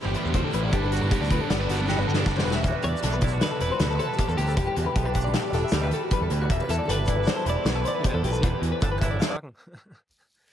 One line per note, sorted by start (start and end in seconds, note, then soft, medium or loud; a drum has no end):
0.00 0.34 E2 medium
0.00 0.32 A2 medium
0.00 0.32 E3 medium
0.00 0.70 E3 medium
0.00 1.30 G3 medium
0.00 0.17 A3 medium
0.00 0.16 B3 medium
0.00 0.15 C4 medium
0.00 0.13 E4 medium
0.05 0.14 G1 medium
0.05 0.53 G4 soft
0.05 0.16 G4 medium
0.14 0.34 A3 medium
0.14 0.37 B3 medium
0.14 0.34 C4 medium
0.14 0.35 E4 medium
0.14 0.25 B4 medium
0.14 closed hi-hat medium
0.25 0.43 E2 medium
0.25 0.35 G4 medium
0.33 0.71 A2 medium
0.33 0.72 A2 medium
0.33 0.71 E3 medium
0.33 0.72 A3 medium
0.33 0.72 C4 medium
0.33 0.72 E4 medium
0.33 0.44 C5 medium
0.33 kick medium
0.33 closed hi-hat medium
0.44 0.54 A4 medium
0.53 0.71 A1 medium
0.53 0.73 E4 medium
0.53 0.63 B4 medium
0.53 closed hi-hat medium
0.63 0.72 D5 medium
0.71 0.99 G1 medium
0.71 1.30 G2 medium
0.71 1.68 G2 medium
0.71 1.09 D3 medium
0.71 1.10 G3 loud
0.71 1.10 B3 medium
0.71 1.10 D4 medium
0.71 1.11 D4 medium
0.71 0.82 G4 medium
0.71 kick medium
0.71 closed hi-hat medium
0.83 0.92 B4 medium
0.92 1.01 F#4 medium
0.92 1.87 F#4 medium
0.92 closed hi-hat medium
1.01 1.11 G1 medium
1.01 1.11 A4 medium
1.10 2.66 D3 medium
1.10 1.46 D3 medium
1.10 1.48 G3 medium
1.10 1.21 B3 soft
1.10 1.49 B3 medium
1.10 1.50 D4 medium
1.10 1.21 G4 medium
1.10 kick loud
1.10 closed hi-hat medium
1.21 1.38 D2 medium
1.21 1.50 D4 soft
1.21 1.31 D5 medium
1.30 1.49 B3 soft
1.30 1.41 B4 medium
1.30 kick medium
1.30 closed hi-hat medium
1.41 1.50 A4 medium
1.47 1.68 G1 medium
1.47 1.87 D3 medium
1.47 1.70 G3 medium
1.47 1.69 B3 medium
1.47 1.60 B3 medium
1.47 1.67 D4 medium
1.47 1.59 D5 medium
1.47 snare medium
1.47 closed hi-hat medium
1.60 2.07 D4 soft
1.60 1.69 B4 medium
1.68 1.95 G1 medium
1.68 2.26 G2 medium
1.68 1.88 G3 medium
1.68 2.06 B3 medium
1.68 1.88 B3 medium
1.68 1.89 D4 medium
1.68 1.79 F#4 medium
1.68 snare soft
1.68 closed hi-hat medium
1.79 1.88 A4 medium
1.87 2.23 G2 medium
1.87 2.24 D3 medium
1.87 2.08 G3 medium
1.87 2.07 B3 loud
1.87 2.06 D4 medium
1.87 2.46 F#4 medium
1.87 1.98 G4 medium
1.87 snare medium
1.98 2.06 G1 medium
1.98 2.07 B4 medium
2.07 2.24 G1 medium
2.07 2.25 G3 medium
2.07 2.18 B3 medium
2.07 2.26 B3 medium
2.07 2.27 D4 medium
2.07 2.17 A4 medium
2.14 2.27 D4 soft
2.14 2.27 G4 medium
2.14 snare medium
2.25 2.43 F#1 medium
2.25 2.63 G2 medium
2.25 2.63 D3 medium
2.25 2.64 G3 medium
2.25 2.64 B3 medium
2.25 2.64 D4 medium
2.25 2.63 D4 soft
2.25 2.36 A4 medium
2.25 kick medium
2.25 snare medium
2.36 2.45 C5 medium
2.36 snare medium
2.45 2.63 E1 medium
2.45 2.63 F#4 medium
2.45 2.55 B4 medium
2.51 2.63 E5 medium
2.51 snare medium
2.64 2.73 E1 medium
2.64 4.20 E2 medium
2.64 2.85 E3 medium
2.64 3.82 G3 medium
2.64 3.05 D4 medium
2.64 2.74 E5 medium
2.64 kick medium
2.64 closed hi-hat medium
2.68 3.23 F#4 medium
2.75 2.85 B4 medium
2.83 2.93 E2 medium
2.83 4.00 E3 medium
2.83 3.42 D5 medium
2.83 2.94 E5 medium
2.83 closed hi-hat soft
2.94 3.03 D5 medium
3.03 3.21 B1 medium
3.03 4.61 D4 soft
3.03 3.13 A4 medium
3.03 snare soft
3.03 closed hi-hat medium
3.14 3.22 B4 medium
3.21 3.40 B1 medium
3.21 3.33 E4 medium
3.21 3.33 D5 medium
3.21 kick medium
3.21 closed hi-hat medium
3.33 3.61 F#4 soft
3.33 3.42 B4 medium
3.41 4.00 B2 medium
3.41 3.60 B4 medium
3.41 3.51 D5 medium
3.41 snare medium
3.41 closed hi-hat medium
3.51 3.61 A4 medium
3.61 3.70 E1 medium
3.61 3.73 E4 medium
3.61 3.71 B4 medium
3.61 4.01 B4 medium
3.61 closed hi-hat medium
3.71 4.59 F#4 soft
3.71 3.80 C5 medium
3.80 3.98 D2 medium
3.80 5.74 G3 medium
3.80 3.90 D5 medium
3.80 snare medium
3.80 closed hi-hat medium
3.90 3.99 A4 medium
3.99 4.38 E3 medium
3.99 4.35 A4 medium
3.99 4.09 C5 medium
3.99 closed hi-hat medium
4.09 4.18 B4 medium
4.19 4.58 E2 medium
4.19 4.29 G4 medium
4.19 kick medium
4.19 closed hi-hat medium
4.28 4.37 E2 medium
4.28 4.38 A4 medium
4.37 4.56 D2 medium
4.37 4.76 E3 medium
4.37 4.56 G4 medium
4.37 4.48 G4 medium
4.37 closed hi-hat medium
4.48 4.57 A4 medium
4.57 4.66 E1 medium
4.57 6.11 E2 medium
4.57 6.08 G4 medium
4.57 4.67 B4 medium
4.57 kick medium
4.57 closed hi-hat medium
4.67 4.77 G4 medium
4.76 4.86 E2 medium
4.76 5.93 E3 medium
4.76 4.86 F#4 medium
4.76 closed hi-hat medium
4.86 4.96 B4 medium
4.96 5.14 B1 medium
4.96 5.05 B3 soft
4.96 5.05 A4 medium
4.96 kick medium
4.96 closed hi-hat medium
5.05 5.15 D4 soft
5.05 5.14 B4 medium
5.15 5.33 B1 medium
5.15 5.54 D4 soft
5.15 5.24 F#5 medium
5.15 kick medium
5.15 closed hi-hat medium
5.24 5.34 D5 medium
5.34 5.93 B2 medium
5.34 5.44 E5 medium
5.34 snare loud
5.34 closed hi-hat medium
5.44 5.54 D5 medium
5.52 5.62 E1 medium
5.52 6.53 D4 medium
5.52 5.64 A4 medium
5.52 snare soft
5.52 closed hi-hat soft
5.64 5.74 E5 medium
5.72 5.90 D2 medium
5.72 7.67 G3 medium
5.72 5.83 D5 medium
5.72 snare loud
5.72 closed hi-hat medium
5.83 5.93 B4 medium
5.91 6.31 E3 medium
5.91 6.03 A4 medium
5.91 closed hi-hat medium
6.03 6.13 F#4 medium
6.11 6.50 E2 medium
6.11 6.22 B4 medium
6.11 kick medium
6.11 closed hi-hat medium
6.20 6.29 E2 medium
6.20 6.32 A4 medium
6.30 6.48 D2 medium
6.30 6.69 E3 medium
6.30 6.41 B4 medium
6.30 closed hi-hat medium
6.42 6.51 F#4 medium
6.50 6.59 E1 medium
6.50 7.27 E2 medium
6.50 6.61 E5 medium
6.50 kick medium
6.50 closed hi-hat medium
6.61 6.70 B4 medium
6.69 6.78 E2 medium
6.69 7.86 E3 medium
6.69 6.90 A4 medium
6.69 6.78 E5 medium
6.69 closed hi-hat medium
6.79 6.89 D5 medium
6.88 7.07 G1 medium
6.88 8.48 D4 medium
6.88 6.98 A4 medium
6.88 7.29 B4 medium
6.88 closed hi-hat medium
6.98 7.07 B4 medium
7.07 7.26 G1 medium
7.07 7.47 E4 medium
7.07 7.17 D5 medium
7.07 kick medium
7.07 closed hi-hat medium
7.17 7.26 B4 medium
7.27 8.05 E2 medium
7.27 7.49 C5 medium
7.27 7.36 D5 medium
7.27 snare medium
7.27 closed hi-hat medium
7.36 7.45 A4 medium
7.45 7.55 E1 medium
7.45 9.02 E4 medium
7.45 7.56 B4 medium
7.45 closed hi-hat medium
7.50 7.69 D5 medium
7.56 7.65 C5 medium
7.65 7.83 B1 medium
7.65 9.37 B3 medium
7.65 7.75 D5 medium
7.65 snare loud
7.65 closed hi-hat medium
7.69 7.87 B4 medium
7.75 7.85 A4 medium
7.85 8.25 E3 medium
7.85 7.94 C5 medium
7.85 8.06 D5 medium
7.85 closed hi-hat medium
7.95 8.05 B4 medium
8.04 8.43 E2 medium
8.04 8.13 G4 medium
8.04 8.26 C5 medium
8.04 kick medium
8.04 closed hi-hat medium
8.14 8.22 E2 medium
8.14 8.24 A4 medium
8.23 8.41 B1 medium
8.23 8.62 E3 medium
8.23 8.32 G4 medium
8.23 9.02 B4 medium
8.23 closed hi-hat medium
8.33 8.43 A4 medium
8.43 8.52 E1 medium
8.43 9.19 E2 medium
8.43 8.53 B4 medium
8.43 kick medium
8.43 closed hi-hat medium
8.53 8.62 G4 medium
8.62 8.71 E2 medium
8.62 9.37 E3 medium
8.62 8.72 F#4 medium
8.62 closed hi-hat medium
8.72 8.82 B4 medium
8.82 9.00 G1 medium
8.82 9.37 D4 medium
8.82 8.91 A4 medium
8.82 kick medium
8.82 closed hi-hat medium
8.92 9.01 B4 medium
9.01 9.19 G1 medium
9.01 9.37 E4 medium
9.01 9.10 E5 medium
9.01 kick medium
9.01 closed hi-hat medium
9.11 9.20 D5 medium
9.20 9.37 E2 medium
9.20 9.30 E5 medium
9.20 snare loud
9.20 closed hi-hat medium
9.31 9.37 D5 medium